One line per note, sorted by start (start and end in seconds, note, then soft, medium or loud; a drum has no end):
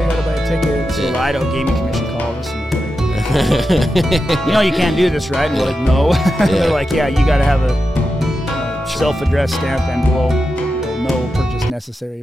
0.00 0.83 A1 medium
0.00 0.13 F#3 medium
0.00 0.15 D5 medium
0.09 0.61 E3 medium
0.09 0.62 A3 medium
0.09 0.62 C#4 medium
0.09 0.36 E4 medium
0.09 0.62 E4 medium
0.09 high bongo medium
0.09 high conga soft
0.14 1.69 C#5 medium
0.37 0.88 A4 medium
0.37 high bongo soft
0.37 high conga soft
0.62 0.88 E3 medium
0.62 0.89 A3 soft
0.62 0.89 C#4 medium
0.62 0.89 E4 medium
0.62 high bongo medium
0.62 high conga loud
0.88 1.64 E2 medium
0.88 1.40 E4 medium
0.88 muted steel-string acoustic guitar stroke medium
0.88 high bongo soft
0.88 high conga soft
1.15 1.65 E3 medium
1.15 1.66 A3 medium
1.15 1.67 C#4 medium
1.15 1.67 E4 medium
1.15 high bongo medium
1.15 high conga soft
1.41 1.92 C#5 medium
1.41 high conga medium
1.67 2.92 D2 medium
1.67 1.92 E3 medium
1.67 1.93 A3 medium
1.67 1.93 C#4 medium
1.67 1.92 E4 medium
1.67 high bongo medium
1.67 high conga medium
1.93 2.18 A3 medium
1.93 2.19 C#4 medium
1.93 2.19 E4 medium
1.93 2.19 D5 medium
1.93 low bongo medium
1.93 low conga medium
2.19 2.71 D3 medium
2.19 2.71 A3 medium
2.19 2.71 D4 medium
2.19 2.72 F#4 medium
2.19 high bongo medium
2.19 high conga soft
2.46 2.97 A4 medium
2.46 high bongo soft
2.46 high conga soft
2.72 2.96 D3 medium
2.72 2.96 A3 medium
2.72 2.97 D4 medium
2.72 2.97 F#4 medium
2.72 high bongo medium
2.72 high conga loud
2.97 3.73 A1 loud
2.97 3.49 F#4 medium
2.97 muted steel-string acoustic guitar stroke medium
2.97 high conga soft
2.97 low conga medium
3.23 3.75 D3 medium
3.23 3.76 A3 medium
3.23 3.76 D4 medium
3.23 3.76 F#4 medium
3.23 high bongo medium
3.23 high conga soft
3.51 4.02 D5 medium
3.51 high bongo soft
3.51 high conga soft
3.76 5.01 A1 medium
3.76 4.02 D3 medium
3.76 4.02 A3 medium
3.76 4.02 D4 medium
3.76 4.01 F#4 medium
3.76 high bongo soft
3.76 low bongo medium
3.76 high conga medium
4.02 4.29 A3 medium
4.02 4.28 D4 medium
4.02 4.29 E4 medium
4.02 4.28 F#4 medium
4.02 high bongo soft
4.02 high conga medium
4.28 4.80 E3 medium
4.28 4.80 G3 medium
4.28 4.80 C#4 medium
4.28 4.81 C#4 medium
4.28 4.81 E4 medium
4.28 high bongo medium
4.28 high conga soft
4.56 high bongo soft
4.56 high conga soft
4.81 5.06 E3 medium
4.81 5.07 C#4 soft
4.81 5.07 E4 medium
4.81 5.32 G4 medium
4.81 high bongo medium
4.81 high conga medium
5.07 5.57 E2 medium
5.07 muted steel-string acoustic guitar stroke medium
5.32 5.84 E3 medium
5.32 5.85 G3 medium
5.32 5.85 C#4 medium
5.32 5.59 C#4 medium
5.32 5.85 E4 medium
5.32 high bongo medium
5.32 high conga soft
5.60 5.84 E2 medium
5.60 6.10 G4 medium
5.60 high bongo soft
5.60 high conga soft
5.86 7.10 D2 medium
5.86 6.11 E3 medium
5.86 6.12 G3 medium
5.86 6.12 C#4 medium
5.86 6.11 E4 medium
5.86 high bongo soft
5.86 low bongo medium
5.86 high conga medium
6.12 6.38 G3 medium
6.12 6.38 C#4 medium
6.12 6.37 E4 medium
6.12 6.63 F#4 medium
6.12 high bongo soft
6.12 high conga medium
6.38 6.89 D3 medium
6.38 6.90 A3 medium
6.38 6.90 D4 medium
6.38 6.90 F#4 medium
6.38 high bongo medium
6.38 high conga soft
6.64 7.15 A4 medium
6.64 high bongo soft
6.64 high conga soft
6.90 7.15 D3 medium
6.90 7.15 A3 soft
6.90 7.16 D4 medium
6.90 7.16 F#4 medium
6.90 high bongo medium
6.90 high conga medium
7.16 7.91 A1 loud
7.16 7.67 F#4 medium
7.16 muted steel-string acoustic guitar stroke medium
7.16 high conga soft
7.16 low conga medium
7.42 7.93 D3 medium
7.42 7.94 A3 medium
7.42 7.94 D4 medium
7.42 7.95 F#4 medium
7.42 high bongo medium
7.42 high conga soft
7.42 low conga medium
7.69 8.20 D5 medium
7.69 high bongo soft
7.69 high conga soft
7.95 9.19 A1 medium
7.95 8.20 D3 soft
7.95 8.21 A3 medium
7.95 8.21 D4 medium
7.95 8.20 F#4 medium
7.95 high bongo soft
7.95 low bongo medium
7.95 high conga medium
8.21 8.47 A3 medium
8.21 8.47 D4 medium
8.21 8.47 E4 medium
8.21 8.46 F#4 medium
8.21 high bongo soft
8.21 high conga medium
8.47 8.98 E3 medium
8.47 8.99 G3 medium
8.47 8.98 C#4 medium
8.47 8.99 C#4 medium
8.47 9.00 E4 medium
8.47 high bongo medium
8.47 high conga soft
8.74 high bongo soft
8.74 high conga soft
8.99 9.25 E3 soft
8.99 9.25 G3 medium
8.99 9.25 C#4 medium
8.99 9.26 E4 medium
8.99 9.50 G4 medium
8.99 high bongo medium
8.99 high conga medium
9.26 9.74 E2 loud
9.26 muted steel-string acoustic guitar stroke medium
9.52 10.03 E3 medium
9.52 10.03 G3 medium
9.52 9.77 C#4 medium
9.52 10.04 C#4 medium
9.52 10.04 E4 medium
9.52 high bongo medium
9.52 high conga soft
9.78 10.02 E2 medium
9.78 10.29 G4 medium
9.78 high bongo soft
9.78 high conga soft
10.03 11.28 D2 medium
10.03 10.29 E3 medium
10.03 10.29 G3 medium
10.03 10.29 C#4 medium
10.03 10.28 E4 medium
10.03 high bongo soft
10.03 low bongo medium
10.03 high conga medium
10.29 10.56 G3 medium
10.29 10.55 C#4 medium
10.29 10.55 E4 medium
10.29 10.81 F#4 medium
10.29 high bongo soft
10.29 high conga medium
10.56 11.07 D3 medium
10.56 11.08 A3 medium
10.56 11.08 D4 medium
10.56 11.08 F#4 medium
10.56 high bongo medium
10.56 high conga soft
10.83 11.33 A4 medium
10.83 high bongo soft
10.83 high conga soft
11.08 11.33 D3 soft
11.08 11.33 A3 medium
11.08 11.33 D4 medium
11.08 11.34 F#4 medium
11.08 high bongo medium
11.08 high conga loud
11.34 11.70 A1 loud
11.34 11.70 F#4 medium
11.34 muted steel-string acoustic guitar stroke medium
11.34 high conga soft
11.34 low conga medium
11.59 11.70 D3 medium
11.59 11.70 A3 medium
11.59 11.70 D4 medium
11.59 11.70 F#4 medium
11.59 high bongo medium
11.59 high conga soft
11.59 low conga medium